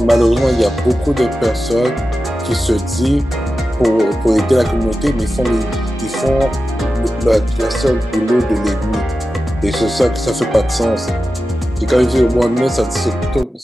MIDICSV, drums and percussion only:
0, 0, Header, 1, 2, 480
1, 0, Start_track
1, 0, Tempo, 535714
1, 330, Time_signature, 4, 2, 24, 8
1, 12032, End_track
2, 0, Start_track
2, 0, Title_t, "Drums"
2, 86, Note_on_c, 9, 37, 94
2, 91, Note_on_c, 9, 46, 82
2, 91, Note_on_c, 9, 82, 96
2, 176, Note_off_c, 9, 37, 0
2, 180, Note_off_c, 9, 46, 0
2, 180, Note_off_c, 9, 82, 0
2, 222, Note_on_c, 9, 82, 47
2, 312, Note_off_c, 9, 82, 0
2, 328, Note_on_c, 9, 82, 65
2, 329, Note_on_c, 9, 49, 96
2, 330, Note_on_c, 9, 36, 114
2, 418, Note_off_c, 9, 49, 0
2, 418, Note_off_c, 9, 82, 0
2, 420, Note_off_c, 9, 36, 0
2, 467, Note_on_c, 9, 82, 48
2, 557, Note_off_c, 9, 82, 0
2, 572, Note_on_c, 9, 82, 94
2, 662, Note_off_c, 9, 82, 0
2, 699, Note_on_c, 9, 82, 59
2, 701, Note_on_c, 9, 37, 93
2, 789, Note_off_c, 9, 82, 0
2, 790, Note_off_c, 9, 37, 0
2, 809, Note_on_c, 9, 36, 95
2, 811, Note_on_c, 9, 82, 84
2, 899, Note_off_c, 9, 36, 0
2, 900, Note_off_c, 9, 82, 0
2, 938, Note_on_c, 9, 82, 50
2, 1028, Note_off_c, 9, 82, 0
2, 1047, Note_on_c, 9, 37, 101
2, 1049, Note_on_c, 9, 82, 87
2, 1136, Note_off_c, 9, 37, 0
2, 1139, Note_off_c, 9, 82, 0
2, 1181, Note_on_c, 9, 82, 60
2, 1271, Note_off_c, 9, 82, 0
2, 1289, Note_on_c, 9, 36, 124
2, 1290, Note_on_c, 9, 82, 84
2, 1378, Note_off_c, 9, 36, 0
2, 1380, Note_off_c, 9, 82, 0
2, 1417, Note_on_c, 9, 82, 50
2, 1507, Note_off_c, 9, 82, 0
2, 1528, Note_on_c, 9, 82, 86
2, 1618, Note_off_c, 9, 82, 0
2, 1659, Note_on_c, 9, 37, 87
2, 1661, Note_on_c, 9, 82, 48
2, 1749, Note_off_c, 9, 37, 0
2, 1750, Note_off_c, 9, 82, 0
2, 1769, Note_on_c, 9, 36, 86
2, 1770, Note_on_c, 9, 82, 61
2, 1858, Note_off_c, 9, 36, 0
2, 1860, Note_off_c, 9, 82, 0
2, 1907, Note_on_c, 9, 82, 53
2, 1997, Note_off_c, 9, 82, 0
2, 2016, Note_on_c, 9, 82, 94
2, 2105, Note_off_c, 9, 82, 0
2, 2145, Note_on_c, 9, 82, 46
2, 2235, Note_off_c, 9, 82, 0
2, 2250, Note_on_c, 9, 82, 67
2, 2251, Note_on_c, 9, 36, 114
2, 2340, Note_off_c, 9, 82, 0
2, 2341, Note_off_c, 9, 36, 0
2, 2390, Note_on_c, 9, 82, 49
2, 2479, Note_off_c, 9, 82, 0
2, 2494, Note_on_c, 9, 82, 91
2, 2583, Note_off_c, 9, 82, 0
2, 2620, Note_on_c, 9, 82, 56
2, 2710, Note_off_c, 9, 82, 0
2, 2730, Note_on_c, 9, 36, 95
2, 2733, Note_on_c, 9, 82, 83
2, 2820, Note_off_c, 9, 36, 0
2, 2823, Note_off_c, 9, 82, 0
2, 2859, Note_on_c, 9, 82, 50
2, 2949, Note_off_c, 9, 82, 0
2, 2970, Note_on_c, 9, 82, 91
2, 3059, Note_off_c, 9, 82, 0
2, 3103, Note_on_c, 9, 82, 60
2, 3193, Note_off_c, 9, 82, 0
2, 3209, Note_on_c, 9, 36, 126
2, 3211, Note_on_c, 9, 82, 84
2, 3299, Note_off_c, 9, 36, 0
2, 3301, Note_off_c, 9, 82, 0
2, 3338, Note_on_c, 9, 82, 50
2, 3428, Note_off_c, 9, 82, 0
2, 3447, Note_on_c, 9, 82, 87
2, 3449, Note_on_c, 9, 37, 94
2, 3537, Note_off_c, 9, 82, 0
2, 3538, Note_off_c, 9, 37, 0
2, 3580, Note_on_c, 9, 82, 47
2, 3669, Note_off_c, 9, 82, 0
2, 3688, Note_on_c, 9, 36, 87
2, 3688, Note_on_c, 9, 82, 60
2, 3778, Note_off_c, 9, 36, 0
2, 3778, Note_off_c, 9, 82, 0
2, 3828, Note_on_c, 9, 82, 52
2, 3918, Note_off_c, 9, 82, 0
2, 3929, Note_on_c, 9, 37, 94
2, 3934, Note_on_c, 9, 82, 95
2, 4019, Note_off_c, 9, 37, 0
2, 4024, Note_off_c, 9, 82, 0
2, 4065, Note_on_c, 9, 82, 44
2, 4154, Note_off_c, 9, 82, 0
2, 4170, Note_on_c, 9, 82, 66
2, 4171, Note_on_c, 9, 36, 109
2, 4260, Note_off_c, 9, 36, 0
2, 4260, Note_off_c, 9, 82, 0
2, 4309, Note_on_c, 9, 82, 50
2, 4399, Note_off_c, 9, 82, 0
2, 4413, Note_on_c, 9, 82, 98
2, 4503, Note_off_c, 9, 82, 0
2, 4538, Note_on_c, 9, 82, 58
2, 4540, Note_on_c, 9, 37, 95
2, 4628, Note_off_c, 9, 82, 0
2, 4630, Note_off_c, 9, 37, 0
2, 4649, Note_on_c, 9, 36, 98
2, 4652, Note_on_c, 9, 82, 81
2, 4739, Note_off_c, 9, 36, 0
2, 4741, Note_off_c, 9, 82, 0
2, 4779, Note_on_c, 9, 82, 48
2, 4869, Note_off_c, 9, 82, 0
2, 4887, Note_on_c, 9, 37, 104
2, 4889, Note_on_c, 9, 82, 85
2, 4976, Note_off_c, 9, 37, 0
2, 4979, Note_off_c, 9, 82, 0
2, 5023, Note_on_c, 9, 82, 61
2, 5113, Note_off_c, 9, 82, 0
2, 5129, Note_on_c, 9, 36, 122
2, 5132, Note_on_c, 9, 82, 83
2, 5219, Note_off_c, 9, 36, 0
2, 5222, Note_off_c, 9, 82, 0
2, 5259, Note_on_c, 9, 82, 52
2, 5349, Note_off_c, 9, 82, 0
2, 5369, Note_on_c, 9, 82, 90
2, 5458, Note_off_c, 9, 82, 0
2, 5500, Note_on_c, 9, 37, 85
2, 5502, Note_on_c, 9, 82, 48
2, 5590, Note_off_c, 9, 37, 0
2, 5591, Note_off_c, 9, 82, 0
2, 5608, Note_on_c, 9, 36, 87
2, 5609, Note_on_c, 9, 82, 61
2, 5698, Note_off_c, 9, 36, 0
2, 5699, Note_off_c, 9, 82, 0
2, 5747, Note_on_c, 9, 82, 51
2, 5836, Note_off_c, 9, 82, 0
2, 5854, Note_on_c, 9, 82, 93
2, 5943, Note_off_c, 9, 82, 0
2, 5985, Note_on_c, 9, 82, 45
2, 6074, Note_off_c, 9, 82, 0
2, 6090, Note_on_c, 9, 36, 107
2, 6090, Note_on_c, 9, 82, 69
2, 6180, Note_off_c, 9, 36, 0
2, 6180, Note_off_c, 9, 82, 0
2, 6228, Note_on_c, 9, 82, 50
2, 6317, Note_off_c, 9, 82, 0
2, 6332, Note_on_c, 9, 82, 101
2, 6421, Note_off_c, 9, 82, 0
2, 6459, Note_on_c, 9, 82, 57
2, 6548, Note_off_c, 9, 82, 0
2, 6568, Note_on_c, 9, 36, 96
2, 6571, Note_on_c, 9, 82, 81
2, 6658, Note_off_c, 9, 36, 0
2, 6661, Note_off_c, 9, 82, 0
2, 6698, Note_on_c, 9, 82, 48
2, 6788, Note_off_c, 9, 82, 0
2, 6810, Note_on_c, 9, 82, 88
2, 6900, Note_off_c, 9, 82, 0
2, 6943, Note_on_c, 9, 82, 59
2, 6944, Note_on_c, 9, 37, 103
2, 7033, Note_off_c, 9, 37, 0
2, 7033, Note_off_c, 9, 82, 0
2, 7048, Note_on_c, 9, 36, 121
2, 7049, Note_on_c, 9, 82, 85
2, 7137, Note_off_c, 9, 36, 0
2, 7139, Note_off_c, 9, 82, 0
2, 7178, Note_on_c, 9, 82, 53
2, 7267, Note_off_c, 9, 82, 0
2, 7287, Note_on_c, 9, 82, 93
2, 7288, Note_on_c, 9, 37, 90
2, 7377, Note_off_c, 9, 82, 0
2, 7378, Note_off_c, 9, 37, 0
2, 7419, Note_on_c, 9, 82, 50
2, 7509, Note_off_c, 9, 82, 0
2, 7527, Note_on_c, 9, 36, 81
2, 7528, Note_on_c, 9, 82, 65
2, 7616, Note_off_c, 9, 36, 0
2, 7618, Note_off_c, 9, 82, 0
2, 7666, Note_on_c, 9, 82, 51
2, 7756, Note_off_c, 9, 82, 0
2, 7767, Note_on_c, 9, 37, 94
2, 7772, Note_on_c, 9, 82, 93
2, 7856, Note_off_c, 9, 37, 0
2, 7861, Note_off_c, 9, 82, 0
2, 7901, Note_on_c, 9, 82, 46
2, 7990, Note_off_c, 9, 82, 0
2, 8006, Note_on_c, 9, 82, 66
2, 8008, Note_on_c, 9, 36, 108
2, 8095, Note_off_c, 9, 82, 0
2, 8098, Note_off_c, 9, 36, 0
2, 8145, Note_on_c, 9, 82, 51
2, 8235, Note_off_c, 9, 82, 0
2, 8248, Note_on_c, 9, 82, 97
2, 8338, Note_off_c, 9, 82, 0
2, 8376, Note_on_c, 9, 82, 60
2, 8378, Note_on_c, 9, 37, 90
2, 8466, Note_off_c, 9, 82, 0
2, 8468, Note_off_c, 9, 37, 0
2, 8487, Note_on_c, 9, 36, 94
2, 8489, Note_on_c, 9, 82, 82
2, 8576, Note_off_c, 9, 36, 0
2, 8578, Note_off_c, 9, 82, 0
2, 8616, Note_on_c, 9, 82, 48
2, 8706, Note_off_c, 9, 82, 0
2, 8725, Note_on_c, 9, 37, 100
2, 8727, Note_on_c, 9, 82, 85
2, 8814, Note_off_c, 9, 37, 0
2, 8817, Note_off_c, 9, 82, 0
2, 8861, Note_on_c, 9, 82, 62
2, 8951, Note_off_c, 9, 82, 0
2, 8966, Note_on_c, 9, 36, 121
2, 8967, Note_on_c, 9, 82, 85
2, 9056, Note_off_c, 9, 36, 0
2, 9057, Note_off_c, 9, 82, 0
2, 9097, Note_on_c, 9, 82, 53
2, 9186, Note_off_c, 9, 82, 0
2, 9207, Note_on_c, 9, 82, 88
2, 9296, Note_off_c, 9, 82, 0
2, 9335, Note_on_c, 9, 37, 87
2, 9337, Note_on_c, 9, 82, 50
2, 9425, Note_off_c, 9, 37, 0
2, 9426, Note_off_c, 9, 82, 0
2, 9445, Note_on_c, 9, 82, 63
2, 9446, Note_on_c, 9, 36, 89
2, 9534, Note_off_c, 9, 82, 0
2, 9535, Note_off_c, 9, 36, 0
2, 9584, Note_on_c, 9, 82, 54
2, 9674, Note_off_c, 9, 82, 0
2, 9691, Note_on_c, 9, 82, 91
2, 9781, Note_off_c, 9, 82, 0
2, 9822, Note_on_c, 9, 82, 45
2, 9911, Note_off_c, 9, 82, 0
2, 9927, Note_on_c, 9, 82, 67
2, 9928, Note_on_c, 9, 36, 116
2, 10016, Note_off_c, 9, 82, 0
2, 10018, Note_off_c, 9, 36, 0
2, 10066, Note_on_c, 9, 82, 52
2, 10156, Note_off_c, 9, 82, 0
2, 10171, Note_on_c, 9, 82, 98
2, 10261, Note_off_c, 9, 82, 0
2, 10297, Note_on_c, 9, 82, 55
2, 10387, Note_off_c, 9, 82, 0
2, 10407, Note_on_c, 9, 36, 97
2, 10410, Note_on_c, 9, 82, 83
2, 10497, Note_off_c, 9, 36, 0
2, 10499, Note_off_c, 9, 82, 0
2, 10537, Note_on_c, 9, 82, 50
2, 10627, Note_off_c, 9, 82, 0
2, 10647, Note_on_c, 9, 82, 89
2, 10737, Note_off_c, 9, 82, 0
2, 10782, Note_on_c, 9, 82, 59
2, 10872, Note_off_c, 9, 82, 0
2, 10887, Note_on_c, 9, 36, 122
2, 10890, Note_on_c, 9, 82, 84
2, 10977, Note_off_c, 9, 36, 0
2, 10979, Note_off_c, 9, 82, 0
2, 11019, Note_on_c, 9, 82, 53
2, 11108, Note_off_c, 9, 82, 0
2, 11127, Note_on_c, 9, 82, 90
2, 11129, Note_on_c, 9, 37, 97
2, 11217, Note_off_c, 9, 82, 0
2, 11218, Note_off_c, 9, 37, 0
2, 11260, Note_on_c, 9, 82, 48
2, 11349, Note_off_c, 9, 82, 0
2, 11367, Note_on_c, 9, 36, 86
2, 11369, Note_on_c, 9, 82, 63
2, 11457, Note_off_c, 9, 36, 0
2, 11458, Note_off_c, 9, 82, 0
2, 11505, Note_on_c, 9, 82, 51
2, 11595, Note_off_c, 9, 82, 0
2, 11607, Note_on_c, 9, 37, 94
2, 11612, Note_on_c, 9, 82, 92
2, 11696, Note_off_c, 9, 37, 0
2, 11701, Note_off_c, 9, 82, 0
2, 11741, Note_on_c, 9, 82, 47
2, 11831, Note_off_c, 9, 82, 0
2, 11848, Note_on_c, 9, 82, 66
2, 11849, Note_on_c, 9, 36, 111
2, 11938, Note_off_c, 9, 36, 0
2, 11938, Note_off_c, 9, 82, 0
2, 11986, Note_on_c, 9, 82, 50
2, 12032, Note_off_c, 9, 82, 0
2, 12032, End_track
0, 0, End_of_file